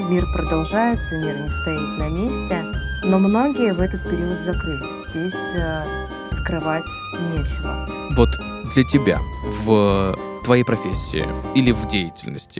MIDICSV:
0, 0, Header, 1, 5, 480
1, 0, Start_track
1, 0, Key_signature, -3, "minor"
1, 0, Tempo, 513699
1, 882, Time_signature, 7, 3, 24, 8
1, 5198, Tempo, 508906
1, 11784, End_track
2, 0, Start_track
2, 0, Title_t, "Violin"
2, 0, Program_c, 0, 40
2, 0, Note_on_c, 0, 86, 103
2, 165, Note_on_c, 0, 87, 108
2, 179, Note_off_c, 0, 86, 0
2, 868, Note_off_c, 0, 87, 0
2, 874, Note_on_c, 0, 92, 122
2, 1141, Note_on_c, 0, 91, 109
2, 1155, Note_off_c, 0, 92, 0
2, 1373, Note_off_c, 0, 91, 0
2, 1393, Note_on_c, 0, 89, 126
2, 1655, Note_on_c, 0, 87, 111
2, 1669, Note_off_c, 0, 89, 0
2, 1875, Note_on_c, 0, 86, 99
2, 1889, Note_off_c, 0, 87, 0
2, 2120, Note_off_c, 0, 86, 0
2, 2136, Note_on_c, 0, 87, 105
2, 2341, Note_on_c, 0, 89, 109
2, 2355, Note_off_c, 0, 87, 0
2, 2566, Note_on_c, 0, 91, 127
2, 2580, Note_off_c, 0, 89, 0
2, 2826, Note_on_c, 0, 87, 106
2, 2840, Note_off_c, 0, 91, 0
2, 3318, Note_off_c, 0, 87, 0
2, 3326, Note_on_c, 0, 89, 99
2, 3535, Note_off_c, 0, 89, 0
2, 3557, Note_on_c, 0, 91, 107
2, 4239, Note_on_c, 0, 89, 127
2, 4253, Note_off_c, 0, 91, 0
2, 4514, Note_on_c, 0, 87, 96
2, 4528, Note_off_c, 0, 89, 0
2, 4708, Note_on_c, 0, 91, 115
2, 4722, Note_off_c, 0, 87, 0
2, 4961, Note_on_c, 0, 92, 116
2, 4975, Note_off_c, 0, 91, 0
2, 5194, Note_on_c, 0, 91, 118
2, 5208, Note_off_c, 0, 92, 0
2, 5456, Note_off_c, 0, 91, 0
2, 5461, Note_on_c, 0, 92, 103
2, 5673, Note_off_c, 0, 92, 0
2, 5686, Note_on_c, 0, 91, 93
2, 5914, Note_on_c, 0, 89, 111
2, 5928, Note_off_c, 0, 91, 0
2, 6180, Note_off_c, 0, 89, 0
2, 6186, Note_on_c, 0, 89, 104
2, 6425, Note_on_c, 0, 87, 114
2, 6439, Note_off_c, 0, 89, 0
2, 6688, Note_on_c, 0, 91, 103
2, 6702, Note_off_c, 0, 87, 0
2, 6902, Note_on_c, 0, 89, 90
2, 6916, Note_off_c, 0, 91, 0
2, 6966, Note_on_c, 0, 91, 83
2, 6980, Note_off_c, 0, 89, 0
2, 7033, Note_on_c, 0, 89, 111
2, 7047, Note_off_c, 0, 91, 0
2, 7377, Note_off_c, 0, 89, 0
2, 7389, Note_on_c, 0, 87, 99
2, 7603, Note_on_c, 0, 89, 117
2, 7617, Note_off_c, 0, 87, 0
2, 7884, Note_on_c, 0, 87, 98
2, 7898, Note_off_c, 0, 89, 0
2, 8104, Note_off_c, 0, 87, 0
2, 8119, Note_on_c, 0, 86, 107
2, 8352, Note_off_c, 0, 86, 0
2, 8386, Note_on_c, 0, 84, 95
2, 8615, Note_on_c, 0, 83, 94
2, 8629, Note_off_c, 0, 84, 0
2, 9073, Note_off_c, 0, 83, 0
2, 9081, Note_on_c, 0, 83, 82
2, 9315, Note_on_c, 0, 84, 107
2, 9329, Note_off_c, 0, 83, 0
2, 9360, Note_on_c, 0, 83, 93
2, 9375, Note_off_c, 0, 84, 0
2, 9459, Note_on_c, 0, 84, 92
2, 9473, Note_off_c, 0, 83, 0
2, 10757, Note_off_c, 0, 84, 0
2, 10958, Note_on_c, 0, 79, 82
2, 11203, Note_off_c, 0, 79, 0
2, 11784, End_track
3, 0, Start_track
3, 0, Title_t, "Nylon-string guitar"
3, 0, Program_c, 1, 24
3, 0, Note_on_c, 1, 55, 76
3, 0, Note_on_c, 1, 60, 62
3, 0, Note_on_c, 1, 63, 63
3, 0, Note_on_c, 1, 67, 87
3, 130, Note_off_c, 1, 55, 0
3, 133, Note_off_c, 1, 60, 0
3, 137, Note_off_c, 1, 63, 0
3, 138, Note_off_c, 1, 67, 0
3, 413, Note_on_c, 1, 55, 78
3, 418, Note_on_c, 1, 60, 71
3, 428, Note_on_c, 1, 63, 78
3, 435, Note_on_c, 1, 67, 99
3, 604, Note_off_c, 1, 55, 0
3, 605, Note_off_c, 1, 60, 0
3, 611, Note_off_c, 1, 63, 0
3, 615, Note_off_c, 1, 67, 0
3, 654, Note_on_c, 1, 55, 77
3, 660, Note_on_c, 1, 60, 71
3, 661, Note_on_c, 1, 63, 78
3, 673, Note_on_c, 1, 67, 72
3, 836, Note_off_c, 1, 55, 0
3, 839, Note_off_c, 1, 63, 0
3, 840, Note_off_c, 1, 60, 0
3, 846, Note_off_c, 1, 67, 0
3, 1134, Note_on_c, 1, 56, 78
3, 1142, Note_on_c, 1, 63, 70
3, 1143, Note_on_c, 1, 60, 62
3, 1146, Note_on_c, 1, 68, 92
3, 1325, Note_off_c, 1, 56, 0
3, 1328, Note_off_c, 1, 63, 0
3, 1329, Note_off_c, 1, 60, 0
3, 1331, Note_off_c, 1, 68, 0
3, 1636, Note_on_c, 1, 56, 84
3, 1638, Note_on_c, 1, 60, 69
3, 1640, Note_on_c, 1, 63, 67
3, 1648, Note_on_c, 1, 68, 82
3, 1822, Note_off_c, 1, 56, 0
3, 1823, Note_off_c, 1, 60, 0
3, 1823, Note_off_c, 1, 63, 0
3, 1828, Note_off_c, 1, 68, 0
3, 2116, Note_on_c, 1, 56, 80
3, 2122, Note_on_c, 1, 60, 79
3, 2127, Note_on_c, 1, 63, 73
3, 2131, Note_on_c, 1, 68, 92
3, 2297, Note_off_c, 1, 56, 0
3, 2299, Note_off_c, 1, 60, 0
3, 2302, Note_off_c, 1, 63, 0
3, 2303, Note_off_c, 1, 68, 0
3, 2329, Note_on_c, 1, 56, 76
3, 2330, Note_on_c, 1, 60, 73
3, 2339, Note_on_c, 1, 63, 68
3, 2343, Note_on_c, 1, 68, 81
3, 2514, Note_off_c, 1, 60, 0
3, 2515, Note_off_c, 1, 56, 0
3, 2520, Note_off_c, 1, 63, 0
3, 2521, Note_off_c, 1, 68, 0
3, 2822, Note_on_c, 1, 56, 73
3, 2826, Note_on_c, 1, 60, 70
3, 2831, Note_on_c, 1, 63, 70
3, 2837, Note_on_c, 1, 68, 93
3, 3009, Note_off_c, 1, 56, 0
3, 3011, Note_off_c, 1, 60, 0
3, 3013, Note_off_c, 1, 63, 0
3, 3016, Note_off_c, 1, 68, 0
3, 3309, Note_on_c, 1, 56, 68
3, 3311, Note_on_c, 1, 60, 70
3, 3314, Note_on_c, 1, 63, 65
3, 3320, Note_on_c, 1, 68, 75
3, 3497, Note_off_c, 1, 60, 0
3, 3498, Note_off_c, 1, 56, 0
3, 3500, Note_off_c, 1, 63, 0
3, 3503, Note_off_c, 1, 68, 0
3, 3779, Note_on_c, 1, 56, 72
3, 3782, Note_on_c, 1, 60, 76
3, 3789, Note_on_c, 1, 63, 64
3, 3795, Note_on_c, 1, 68, 88
3, 3966, Note_off_c, 1, 56, 0
3, 3967, Note_off_c, 1, 60, 0
3, 3971, Note_off_c, 1, 63, 0
3, 3974, Note_off_c, 1, 68, 0
3, 3997, Note_on_c, 1, 56, 68
3, 3999, Note_on_c, 1, 60, 60
3, 4013, Note_on_c, 1, 63, 74
3, 4020, Note_on_c, 1, 68, 83
3, 4187, Note_off_c, 1, 56, 0
3, 4187, Note_off_c, 1, 60, 0
3, 4195, Note_off_c, 1, 63, 0
3, 4198, Note_off_c, 1, 68, 0
3, 4492, Note_on_c, 1, 55, 69
3, 4492, Note_on_c, 1, 60, 69
3, 4499, Note_on_c, 1, 63, 64
3, 4506, Note_on_c, 1, 67, 71
3, 4680, Note_off_c, 1, 60, 0
3, 4681, Note_off_c, 1, 55, 0
3, 4685, Note_off_c, 1, 63, 0
3, 4686, Note_off_c, 1, 67, 0
3, 4971, Note_on_c, 1, 55, 76
3, 4977, Note_on_c, 1, 60, 68
3, 4985, Note_on_c, 1, 63, 65
3, 4995, Note_on_c, 1, 67, 81
3, 5165, Note_off_c, 1, 55, 0
3, 5168, Note_off_c, 1, 60, 0
3, 5172, Note_off_c, 1, 63, 0
3, 5177, Note_off_c, 1, 67, 0
3, 5457, Note_on_c, 1, 55, 75
3, 5464, Note_on_c, 1, 60, 73
3, 5466, Note_on_c, 1, 63, 62
3, 5478, Note_on_c, 1, 67, 84
3, 5643, Note_off_c, 1, 55, 0
3, 5647, Note_off_c, 1, 60, 0
3, 5647, Note_off_c, 1, 63, 0
3, 5654, Note_off_c, 1, 67, 0
3, 5704, Note_on_c, 1, 55, 65
3, 5704, Note_on_c, 1, 60, 68
3, 5707, Note_on_c, 1, 63, 65
3, 5717, Note_on_c, 1, 67, 89
3, 5879, Note_off_c, 1, 60, 0
3, 5880, Note_off_c, 1, 55, 0
3, 5881, Note_off_c, 1, 63, 0
3, 5886, Note_off_c, 1, 67, 0
3, 6170, Note_on_c, 1, 55, 74
3, 6177, Note_on_c, 1, 60, 63
3, 6180, Note_on_c, 1, 63, 69
3, 6187, Note_on_c, 1, 67, 84
3, 6361, Note_off_c, 1, 55, 0
3, 6365, Note_off_c, 1, 60, 0
3, 6365, Note_off_c, 1, 63, 0
3, 6369, Note_off_c, 1, 67, 0
3, 6670, Note_on_c, 1, 55, 67
3, 6673, Note_on_c, 1, 60, 65
3, 6678, Note_on_c, 1, 63, 72
3, 6683, Note_on_c, 1, 67, 88
3, 6858, Note_off_c, 1, 55, 0
3, 6858, Note_off_c, 1, 60, 0
3, 6861, Note_off_c, 1, 63, 0
3, 6864, Note_off_c, 1, 67, 0
3, 7147, Note_on_c, 1, 55, 82
3, 7151, Note_on_c, 1, 60, 68
3, 7160, Note_on_c, 1, 63, 73
3, 7165, Note_on_c, 1, 67, 83
3, 7331, Note_off_c, 1, 55, 0
3, 7333, Note_off_c, 1, 60, 0
3, 7337, Note_off_c, 1, 63, 0
3, 7340, Note_off_c, 1, 67, 0
3, 7374, Note_on_c, 1, 55, 81
3, 7385, Note_on_c, 1, 60, 71
3, 7390, Note_on_c, 1, 63, 75
3, 7399, Note_on_c, 1, 67, 82
3, 7556, Note_off_c, 1, 55, 0
3, 7562, Note_off_c, 1, 60, 0
3, 7564, Note_off_c, 1, 63, 0
3, 7569, Note_off_c, 1, 67, 0
3, 7863, Note_on_c, 1, 56, 82
3, 7872, Note_on_c, 1, 60, 66
3, 7877, Note_on_c, 1, 63, 69
3, 7882, Note_on_c, 1, 68, 77
3, 8048, Note_off_c, 1, 56, 0
3, 8053, Note_off_c, 1, 60, 0
3, 8055, Note_off_c, 1, 63, 0
3, 8058, Note_off_c, 1, 68, 0
3, 8361, Note_on_c, 1, 56, 81
3, 8367, Note_on_c, 1, 60, 64
3, 8372, Note_on_c, 1, 63, 67
3, 8379, Note_on_c, 1, 68, 86
3, 8544, Note_off_c, 1, 56, 0
3, 8547, Note_off_c, 1, 60, 0
3, 8549, Note_off_c, 1, 63, 0
3, 8553, Note_off_c, 1, 68, 0
3, 8843, Note_on_c, 1, 56, 74
3, 8844, Note_on_c, 1, 60, 72
3, 8851, Note_on_c, 1, 63, 75
3, 8862, Note_on_c, 1, 68, 100
3, 9018, Note_off_c, 1, 60, 0
3, 9019, Note_off_c, 1, 56, 0
3, 9023, Note_off_c, 1, 63, 0
3, 9029, Note_off_c, 1, 68, 0
3, 9055, Note_on_c, 1, 56, 70
3, 9060, Note_on_c, 1, 60, 70
3, 9070, Note_on_c, 1, 63, 72
3, 9080, Note_on_c, 1, 68, 88
3, 9237, Note_off_c, 1, 56, 0
3, 9240, Note_off_c, 1, 60, 0
3, 9244, Note_off_c, 1, 63, 0
3, 9249, Note_off_c, 1, 68, 0
3, 9539, Note_on_c, 1, 55, 84
3, 9545, Note_on_c, 1, 60, 72
3, 9553, Note_on_c, 1, 63, 69
3, 9560, Note_on_c, 1, 67, 86
3, 9727, Note_off_c, 1, 55, 0
3, 9728, Note_off_c, 1, 60, 0
3, 9733, Note_off_c, 1, 63, 0
3, 9737, Note_off_c, 1, 67, 0
3, 10037, Note_on_c, 1, 55, 77
3, 10041, Note_on_c, 1, 60, 70
3, 10048, Note_on_c, 1, 63, 61
3, 10056, Note_on_c, 1, 67, 76
3, 10221, Note_off_c, 1, 55, 0
3, 10223, Note_off_c, 1, 60, 0
3, 10227, Note_off_c, 1, 63, 0
3, 10231, Note_off_c, 1, 67, 0
3, 10502, Note_on_c, 1, 55, 88
3, 10506, Note_on_c, 1, 60, 77
3, 10512, Note_on_c, 1, 63, 80
3, 10520, Note_on_c, 1, 67, 92
3, 10688, Note_off_c, 1, 55, 0
3, 10689, Note_off_c, 1, 60, 0
3, 10693, Note_off_c, 1, 63, 0
3, 10697, Note_off_c, 1, 67, 0
3, 10733, Note_on_c, 1, 55, 83
3, 10740, Note_on_c, 1, 60, 81
3, 10741, Note_on_c, 1, 63, 87
3, 10744, Note_on_c, 1, 67, 94
3, 10915, Note_off_c, 1, 55, 0
3, 10918, Note_off_c, 1, 63, 0
3, 10919, Note_off_c, 1, 60, 0
3, 10919, Note_off_c, 1, 67, 0
3, 10954, Note_on_c, 1, 60, 78
3, 10955, Note_on_c, 1, 55, 85
3, 10958, Note_on_c, 1, 63, 84
3, 10958, Note_on_c, 1, 67, 91
3, 11201, Note_off_c, 1, 60, 0
3, 11202, Note_off_c, 1, 55, 0
3, 11202, Note_off_c, 1, 63, 0
3, 11202, Note_off_c, 1, 67, 0
3, 11784, End_track
4, 0, Start_track
4, 0, Title_t, "Upright bass"
4, 0, Program_c, 2, 32
4, 190, Note_on_c, 2, 36, 95
4, 607, Note_off_c, 2, 36, 0
4, 885, Note_on_c, 2, 36, 100
4, 1042, Note_off_c, 2, 36, 0
4, 1370, Note_on_c, 2, 39, 100
4, 1668, Note_off_c, 2, 39, 0
4, 1878, Note_on_c, 2, 36, 93
4, 2292, Note_off_c, 2, 36, 0
4, 2574, Note_on_c, 2, 36, 109
4, 2729, Note_off_c, 2, 36, 0
4, 3058, Note_on_c, 2, 39, 78
4, 3352, Note_off_c, 2, 39, 0
4, 3538, Note_on_c, 2, 36, 101
4, 3957, Note_off_c, 2, 36, 0
4, 4250, Note_on_c, 2, 36, 109
4, 4404, Note_off_c, 2, 36, 0
4, 4742, Note_on_c, 2, 43, 80
4, 5032, Note_off_c, 2, 43, 0
4, 5227, Note_on_c, 2, 36, 87
4, 5644, Note_off_c, 2, 36, 0
4, 5932, Note_on_c, 2, 36, 112
4, 6086, Note_off_c, 2, 36, 0
4, 6423, Note_on_c, 2, 43, 97
4, 6715, Note_off_c, 2, 43, 0
4, 6920, Note_on_c, 2, 36, 99
4, 7333, Note_off_c, 2, 36, 0
4, 7611, Note_on_c, 2, 36, 117
4, 7766, Note_off_c, 2, 36, 0
4, 8100, Note_on_c, 2, 39, 102
4, 8394, Note_off_c, 2, 39, 0
4, 8591, Note_on_c, 2, 36, 86
4, 9007, Note_off_c, 2, 36, 0
4, 9285, Note_on_c, 2, 36, 110
4, 9442, Note_off_c, 2, 36, 0
4, 9775, Note_on_c, 2, 43, 82
4, 10070, Note_off_c, 2, 43, 0
4, 10262, Note_on_c, 2, 36, 100
4, 10680, Note_off_c, 2, 36, 0
4, 10956, Note_on_c, 2, 36, 100
4, 11202, Note_off_c, 2, 36, 0
4, 11784, End_track
5, 0, Start_track
5, 0, Title_t, "Drums"
5, 81, Note_on_c, 9, 38, 30
5, 174, Note_off_c, 9, 38, 0
5, 180, Note_on_c, 9, 36, 108
5, 273, Note_off_c, 9, 36, 0
5, 309, Note_on_c, 9, 38, 32
5, 402, Note_off_c, 9, 38, 0
5, 439, Note_on_c, 9, 38, 28
5, 532, Note_off_c, 9, 38, 0
5, 659, Note_on_c, 9, 38, 34
5, 753, Note_off_c, 9, 38, 0
5, 876, Note_on_c, 9, 36, 102
5, 969, Note_off_c, 9, 36, 0
5, 1155, Note_on_c, 9, 38, 35
5, 1248, Note_off_c, 9, 38, 0
5, 1377, Note_on_c, 9, 38, 32
5, 1471, Note_off_c, 9, 38, 0
5, 1647, Note_on_c, 9, 38, 30
5, 1741, Note_off_c, 9, 38, 0
5, 1758, Note_on_c, 9, 38, 29
5, 1852, Note_off_c, 9, 38, 0
5, 1864, Note_on_c, 9, 36, 100
5, 1957, Note_off_c, 9, 36, 0
5, 1990, Note_on_c, 9, 38, 29
5, 2083, Note_off_c, 9, 38, 0
5, 2114, Note_on_c, 9, 38, 28
5, 2208, Note_off_c, 9, 38, 0
5, 2328, Note_on_c, 9, 38, 33
5, 2421, Note_off_c, 9, 38, 0
5, 2554, Note_on_c, 9, 36, 98
5, 2647, Note_off_c, 9, 36, 0
5, 2826, Note_on_c, 9, 38, 33
5, 2919, Note_off_c, 9, 38, 0
5, 2941, Note_on_c, 9, 38, 32
5, 3034, Note_off_c, 9, 38, 0
5, 3061, Note_on_c, 9, 38, 30
5, 3155, Note_off_c, 9, 38, 0
5, 3184, Note_on_c, 9, 38, 32
5, 3277, Note_off_c, 9, 38, 0
5, 3317, Note_on_c, 9, 38, 35
5, 3411, Note_off_c, 9, 38, 0
5, 3431, Note_on_c, 9, 38, 27
5, 3524, Note_off_c, 9, 38, 0
5, 3540, Note_on_c, 9, 36, 101
5, 3634, Note_off_c, 9, 36, 0
5, 3668, Note_on_c, 9, 38, 32
5, 3762, Note_off_c, 9, 38, 0
5, 3785, Note_on_c, 9, 38, 27
5, 3879, Note_off_c, 9, 38, 0
5, 3904, Note_on_c, 9, 38, 30
5, 3997, Note_off_c, 9, 38, 0
5, 4008, Note_on_c, 9, 38, 34
5, 4102, Note_off_c, 9, 38, 0
5, 4232, Note_on_c, 9, 36, 101
5, 4326, Note_off_c, 9, 36, 0
5, 4508, Note_on_c, 9, 38, 35
5, 4602, Note_off_c, 9, 38, 0
5, 4738, Note_on_c, 9, 38, 36
5, 4832, Note_off_c, 9, 38, 0
5, 5003, Note_on_c, 9, 38, 37
5, 5096, Note_off_c, 9, 38, 0
5, 5127, Note_on_c, 9, 38, 29
5, 5213, Note_on_c, 9, 36, 102
5, 5220, Note_off_c, 9, 38, 0
5, 5308, Note_off_c, 9, 36, 0
5, 5345, Note_on_c, 9, 38, 34
5, 5439, Note_off_c, 9, 38, 0
5, 5460, Note_on_c, 9, 38, 33
5, 5555, Note_off_c, 9, 38, 0
5, 5691, Note_on_c, 9, 38, 38
5, 5785, Note_off_c, 9, 38, 0
5, 5909, Note_on_c, 9, 36, 112
5, 6003, Note_off_c, 9, 36, 0
5, 6181, Note_on_c, 9, 38, 37
5, 6275, Note_off_c, 9, 38, 0
5, 6407, Note_on_c, 9, 38, 35
5, 6501, Note_off_c, 9, 38, 0
5, 6678, Note_on_c, 9, 38, 35
5, 6772, Note_off_c, 9, 38, 0
5, 6787, Note_on_c, 9, 38, 29
5, 6881, Note_off_c, 9, 38, 0
5, 6899, Note_on_c, 9, 36, 118
5, 6993, Note_off_c, 9, 36, 0
5, 7024, Note_on_c, 9, 38, 33
5, 7118, Note_off_c, 9, 38, 0
5, 7376, Note_on_c, 9, 38, 32
5, 7470, Note_off_c, 9, 38, 0
5, 7597, Note_on_c, 9, 36, 82
5, 7692, Note_off_c, 9, 36, 0
5, 7862, Note_on_c, 9, 38, 31
5, 7956, Note_off_c, 9, 38, 0
5, 8104, Note_on_c, 9, 38, 29
5, 8199, Note_off_c, 9, 38, 0
5, 8377, Note_on_c, 9, 38, 34
5, 8471, Note_off_c, 9, 38, 0
5, 8483, Note_on_c, 9, 38, 25
5, 8577, Note_off_c, 9, 38, 0
5, 8589, Note_on_c, 9, 36, 104
5, 8683, Note_off_c, 9, 36, 0
5, 8730, Note_on_c, 9, 38, 32
5, 8824, Note_off_c, 9, 38, 0
5, 9077, Note_on_c, 9, 38, 30
5, 9172, Note_off_c, 9, 38, 0
5, 9283, Note_on_c, 9, 36, 79
5, 9377, Note_off_c, 9, 36, 0
5, 9425, Note_on_c, 9, 38, 30
5, 9519, Note_off_c, 9, 38, 0
5, 9550, Note_on_c, 9, 38, 35
5, 9644, Note_off_c, 9, 38, 0
5, 9780, Note_on_c, 9, 38, 29
5, 9874, Note_off_c, 9, 38, 0
5, 10046, Note_on_c, 9, 38, 29
5, 10140, Note_off_c, 9, 38, 0
5, 10258, Note_on_c, 9, 36, 99
5, 10352, Note_off_c, 9, 36, 0
5, 10388, Note_on_c, 9, 38, 33
5, 10483, Note_off_c, 9, 38, 0
5, 10629, Note_on_c, 9, 38, 29
5, 10723, Note_off_c, 9, 38, 0
5, 10738, Note_on_c, 9, 38, 33
5, 10832, Note_off_c, 9, 38, 0
5, 10953, Note_on_c, 9, 36, 88
5, 11047, Note_off_c, 9, 36, 0
5, 11784, End_track
0, 0, End_of_file